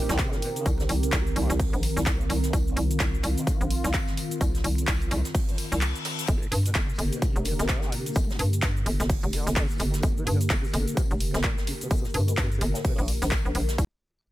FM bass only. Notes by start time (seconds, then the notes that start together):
0.09 C2
0.66 C2
0.89 C2
1.13 C2
1.36 C2
1.50 C2
1.73 A#1
1.97 C2
2.06 C2
2.30 C2
2.53 C2
2.76 C2
3.00 C2
3.23 C2
3.61 A#1
3.84 C2
4.41 C2
4.64 C2
4.88 C2
5.11 C2
5.72 C2
6.28 G1
6.52 G2
6.75 G1
6.98 G1
7.36 F1
7.59 G1
8.16 G1
8.39 G2
8.63 G2
8.86 G1
9.00 G1
9.23 F1
9.47 G1
9.56 G1
9.80 G1
10.03 G1
10.27 G2
10.50 G1
10.74 G1
11.11 F1
11.34 G1
11.91 G1
12.14 G2
12.38 G2
12.61 G1
12.98 A#1
13.22 A#1
13.45 A#1
13.55 A#1
13.78 C2